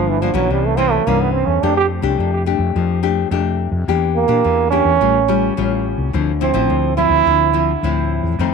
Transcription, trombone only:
0.00 0.11 F3 medium
0.09 0.22 E3 medium
0.21 0.35 F3 medium
0.34 0.53 F#3 medium
0.52 0.68 G3 medium
0.66 0.78 A3 medium
0.77 0.92 C4 loud
0.91 1.08 A3 medium
1.06 1.22 A#3 medium
1.21 1.34 B3 medium
1.33 1.48 C4 medium
1.46 1.64 C#4 medium
1.63 1.76 D4 medium
1.77 1.85 G4 loud
4.15 4.68 A#3 medium
4.70 5.52 C#4 loud
6.42 6.94 C4 medium
6.97 7.78 E4 loud

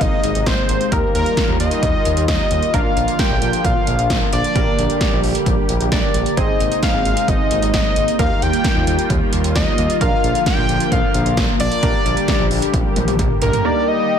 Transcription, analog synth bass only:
0.01 0.10 G#1 loud
0.24 0.33 G#1 loud
0.35 0.44 G#1 loud
0.46 0.55 G#1 loud
0.69 0.78 G#1 loud
0.92 1.01 D#2 loud
1.15 1.24 D#2 loud
1.49 1.58 D#2 loud
1.60 1.69 D#2 loud
1.83 1.92 D#2 loud
2.06 2.15 D#2 loud
2.17 2.26 D#2 loud
2.28 2.37 D#2 loud
2.51 2.60 D#2 medium
2.74 2.83 A#1 loud
2.96 3.06 A#1 medium
3.31 3.40 A#1 loud
3.42 3.51 A#1 loud
3.65 3.74 A#1 loud
3.87 3.96 A#1 loud
3.99 4.08 A#1 loud
4.10 4.19 A#1 loud
4.33 4.42 A#1 loud
4.56 4.65 A#1 loud
4.78 4.87 A#1 loud
5.12 5.21 A#1 medium
5.24 5.33 A#1 loud
5.46 5.55 A#1 loud
5.69 5.78 A#1 medium
5.81 5.90 A#1 loud
5.92 6.01 A#1 loud
6.15 6.24 A#1 loud
6.37 6.46 G#1 loud
6.60 6.69 G#1 loud
6.94 7.03 G#1 loud
7.06 7.15 G#1 loud
7.28 7.37 G#1 loud
7.51 7.60 G#1 loud
7.62 7.71 G#1 loud
7.74 7.83 G#1 loud
7.97 8.06 G#1 loud
8.19 8.28 D#2 loud
8.42 8.51 D#2 loud
8.76 8.85 D#2 loud
8.87 8.96 D#2 loud
9.10 9.19 D#2 loud
9.33 9.42 D#2 loud
9.44 9.53 D#2 loud
9.56 9.65 D#2 loud
9.78 9.87 D#2 loud
10.01 10.10 A#1 loud
10.24 10.33 A#1 loud
10.58 10.67 A#1 loud
10.69 10.78 A#1 loud
10.92 11.01 A#1 loud
11.15 11.24 A#1 loud
11.26 11.35 A#1 loud
11.37 11.46 A#1 loud
11.60 11.69 A#1 loud
11.83 11.92 A#1 loud
12.06 12.15 A#1 loud
12.40 12.49 A#1 loud
12.51 12.60 A#1 loud
12.74 12.83 A#1 loud
12.96 13.06 A#1 loud
13.08 13.17 A#1 loud
13.19 13.28 A#1 loud
13.42 13.51 A#1 loud

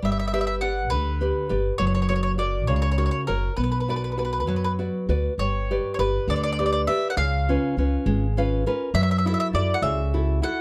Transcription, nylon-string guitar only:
0.02 0.61 G3 medium
0.33 0.61 G4 soft
0.33 0.61 B4 soft
0.33 0.61 D5 soft
0.62 1.10 G4 soft
0.62 1.10 B4 soft
0.62 1.10 D5 soft
0.92 1.49 D3 medium
1.21 1.48 G4 soft
1.21 1.49 B4 soft
1.21 1.49 D5 soft
1.49 1.73 G4 medium
1.49 1.73 B4 soft
1.49 1.74 D5 medium
1.79 2.38 F#3 medium
2.09 2.37 F#4 soft
2.09 2.37 A#4 soft
2.09 2.38 C#5 soft
2.38 2.87 F#4 soft
2.38 2.87 A#4 soft
2.38 2.87 C#5 soft
2.68 3.27 C#3 medium
2.98 3.27 F#4 soft
2.98 3.27 A#4 soft
2.98 3.27 C#5 soft
3.28 3.51 F#4 soft
3.28 3.51 A#4 soft
3.28 3.52 C#5 soft
3.57 4.16 B3 soft
3.88 4.16 F#4 soft
3.88 4.17 B4 soft
3.88 4.17 D5 soft
4.17 4.66 F#4 soft
4.17 4.67 B4 soft
4.17 4.67 D5 soft
4.47 5.06 F#3 medium
4.79 5.08 F#4 soft
4.79 5.08 B4 soft
4.79 5.08 D5 soft
5.09 5.32 F#4 soft
5.09 5.33 B4 soft
5.09 5.33 D5 medium
5.39 5.97 G3 soft
5.71 5.98 G4 soft
5.71 5.98 B4 soft
5.71 5.98 D5 soft
5.99 6.47 G4 soft
5.99 6.47 B4 soft
5.99 6.47 D5 soft
6.28 6.86 D3 medium
6.59 6.86 G4 soft
6.59 6.87 B4 soft
6.59 6.87 D5 soft
6.87 7.11 G4 soft
6.87 7.11 B4 soft
6.87 7.11 D5 medium
7.17 7.75 C#3 soft
7.49 7.77 C#4 soft
7.49 7.77 F4 soft
7.49 7.77 B4 soft
7.78 8.25 C#4 soft
7.78 8.25 F4 soft
7.78 8.25 B4 soft
8.06 8.63 G#3 medium
8.37 8.65 C#4 soft
8.37 8.65 F4 soft
8.37 8.66 B4 soft
8.37 8.64 F5 medium
8.66 8.89 C#4 soft
8.66 8.89 F4 soft
8.66 8.93 A#4 medium
8.66 8.89 B4 medium
8.94 9.52 F#3 soft
9.26 9.52 E4 soft
9.26 9.53 F#4 soft
9.26 9.53 A4 soft
9.53 10.01 E4 soft
9.53 10.01 F#4 soft
9.53 10.02 A4 soft
9.82 10.40 C#3 medium
10.14 10.41 E4 soft
10.14 10.42 F#4 soft
10.14 10.42 A4 medium
10.42 10.60 E4 soft
10.42 10.60 F#4 soft
10.42 10.60 A4 soft

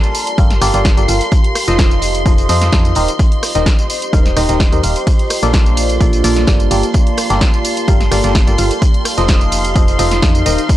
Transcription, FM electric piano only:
0.38 0.52 G3 medium
0.38 0.52 F4 medium
0.38 0.52 G4 medium
0.38 0.52 A4 medium
0.38 0.52 A#4 medium
0.38 0.52 F5 medium
0.62 0.72 G3 loud
0.62 0.72 F4 medium
0.62 0.72 G4 medium
0.62 0.72 A4 medium
0.62 0.72 A#4 medium
0.62 0.72 D5 loud
0.74 0.87 G3 medium
0.74 0.87 F4 medium
0.74 0.87 G4 medium
0.74 0.87 A4 medium
0.74 0.87 A#4 medium
0.74 0.87 D5 loud
0.97 1.07 G3 medium
0.97 1.07 F4 medium
0.97 1.07 G4 medium
0.97 1.07 A4 medium
0.97 1.07 A#4 medium
0.97 1.07 D5 medium
1.08 1.23 F3 medium
1.08 1.23 F4 medium
1.08 1.23 G4 medium
1.08 1.23 A4 medium
1.08 1.23 A#4 medium
1.08 1.23 F5 medium
1.68 2.23 F3 loud
1.68 2.23 D#4 loud
1.68 2.23 F4 medium
1.68 2.23 A4 medium
1.68 2.23 C5 medium
1.68 2.23 D#5 loud
2.26 2.46 F3 medium
2.26 2.46 D#4 medium
2.26 2.46 F4 medium
2.26 2.46 A4 medium
2.26 2.46 C5 medium
2.26 2.46 D#5 loud
2.49 2.70 F3 loud
2.49 2.70 D#4 medium
2.49 2.70 F4 medium
2.49 2.70 A4 medium
2.49 2.70 C5 loud
2.49 2.70 D#5 loud
2.72 2.93 D#3 medium
2.72 2.93 D#4 medium
2.72 2.93 A4 medium
2.96 3.10 D#3 loud
2.96 3.10 D#4 medium
2.96 3.10 G4 medium
2.96 3.10 A#4 medium
2.96 3.10 C5 medium
2.96 3.10 D#5 loud
3.55 3.68 D#3 loud
3.55 3.68 D#4 medium
3.55 3.68 G4 medium
3.55 3.68 A#4 medium
3.55 3.68 C5 medium
3.55 3.68 D#5 loud
4.13 4.27 D#3 medium
4.13 4.27 D#4 medium
4.13 4.27 G4 medium
4.13 4.27 A#4 medium
4.13 4.27 C5 medium
4.13 4.27 F5 medium
4.37 4.47 D#3 medium
4.37 4.47 D#4 medium
4.37 4.47 G4 medium
4.37 4.47 A#4 medium
4.37 4.47 C5 medium
4.37 4.47 D#5 loud
4.49 4.62 D#3 medium
4.49 4.62 D#4 medium
4.49 4.62 G4 medium
4.49 4.62 A#4 medium
4.49 4.62 C5 medium
4.49 4.62 D#5 medium
4.72 4.82 D#3 medium
4.72 4.82 D#4 medium
4.72 4.82 G4 medium
4.72 4.82 A#4 medium
4.72 4.82 C5 medium
4.72 4.82 D#5 medium
4.83 4.98 D#4 medium
4.83 4.98 G4 medium
4.83 4.98 A#4 medium
4.83 4.98 C5 medium
4.83 4.98 F5 medium
5.43 5.98 A#2 loud
5.43 5.98 D4 medium
5.43 5.98 F4 medium
5.43 5.98 A4 medium
5.43 5.98 A#4 medium
5.43 5.98 D5 loud
6.01 6.21 A#2 medium
6.01 6.21 D4 medium
6.01 6.21 F4 medium
6.01 6.21 A4 medium
6.01 6.21 A#4 medium
6.01 6.21 D5 loud
6.24 6.45 A#2 loud
6.24 6.45 D4 medium
6.24 6.45 F4 medium
6.24 6.45 A4 loud
6.24 6.45 A#4 medium
6.24 6.45 D5 loud
6.47 6.68 G3 medium
6.47 6.68 D4 medium
6.47 6.68 F4 medium
6.47 6.68 A4 medium
6.47 6.68 A#4 medium
6.47 6.68 D5 medium
6.71 6.85 G3 loud
6.71 6.85 F4 medium
6.71 6.85 G4 medium
6.71 6.85 A4 medium
6.71 6.85 A#4 medium
6.71 6.85 D5 loud
7.30 7.43 G3 medium
7.30 7.43 F4 medium
7.30 7.43 G4 medium
7.30 7.43 A4 medium
7.30 7.43 A#4 medium
7.30 7.43 D5 loud
7.88 8.02 G3 medium
7.88 8.02 F4 medium
7.88 8.02 G4 medium
7.88 8.02 A4 medium
7.88 8.02 A#4 medium
7.88 8.02 F5 medium
8.12 8.22 G3 medium
8.12 8.22 F4 medium
8.12 8.22 G4 medium
8.12 8.22 A4 medium
8.12 8.22 A#4 medium
8.12 8.22 D5 loud
8.24 8.37 G3 medium
8.24 8.37 F4 medium
8.24 8.37 G4 medium
8.24 8.37 A4 medium
8.24 8.37 A#4 medium
8.24 8.37 D5 loud
8.47 8.57 G3 medium
8.47 8.57 F4 medium
8.47 8.57 G4 medium
8.47 8.57 A4 medium
8.47 8.57 A#4 medium
8.47 8.57 D5 medium
8.58 8.73 F3 medium
8.58 8.73 F4 medium
8.58 8.73 G4 medium
8.58 8.73 A4 medium
8.58 8.73 A#4 medium
8.58 8.73 F5 medium
9.18 9.73 F3 loud
9.18 9.73 D#4 medium
9.18 9.73 F4 medium
9.18 9.73 A4 medium
9.18 9.73 C5 medium
9.18 9.73 D#5 loud
9.76 9.96 F3 medium
9.76 9.96 D#4 medium
9.76 9.96 F4 medium
9.76 9.96 A4 medium
9.76 9.96 C5 medium
9.76 9.96 D#5 medium
9.99 10.20 F3 loud
9.99 10.20 D#4 loud
9.99 10.20 F4 medium
9.99 10.20 A4 loud
9.99 10.20 C5 medium
9.99 10.20 D#5 loud
10.22 10.43 D#3 medium
10.22 10.43 D#4 medium
10.22 10.43 F4 medium
10.22 10.43 A4 medium
10.22 10.43 C5 medium
10.22 10.43 D#5 medium
10.46 10.60 D#3 loud
10.46 10.60 D#4 medium
10.46 10.60 G4 medium
10.46 10.60 A#4 medium
10.46 10.60 C5 loud
10.46 10.60 D#5 loud

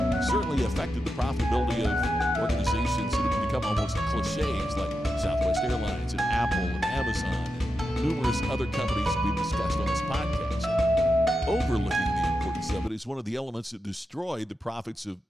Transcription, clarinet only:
0.00 0.14 E5 medium
0.13 0.28 F#5 medium
0.29 0.39 B5 loud
1.42 1.58 G#5 medium
1.56 1.71 B4 medium
1.69 1.87 D5 medium
1.86 2.05 F#5 medium
2.03 2.22 G#5 loud
2.20 2.37 F#5 medium
2.35 2.51 E5 medium
2.50 3.15 D5 medium

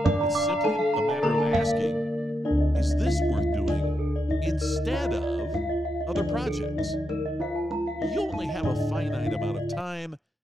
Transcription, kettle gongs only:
0.00 0.60 D3 soft
0.06 1.81 D5 medium
0.64 0.72 D#4 soft
1.23 3.03 D3 soft
1.84 1.92 D#4 soft
2.46 4.27 D4 medium
2.51 6.15 D2 medium
3.07 3.15 D#4 soft
4.31 4.39 D#4 soft
4.93 6.74 F4 medium
5.55 5.63 D#4 soft
6.16 7.98 F3 medium
6.79 6.87 D#4 soft
7.40 9.22 F4 medium
8.03 8.11 D#4 soft
8.65 9.81 A2 medium
9.27 9.35 D#4 soft

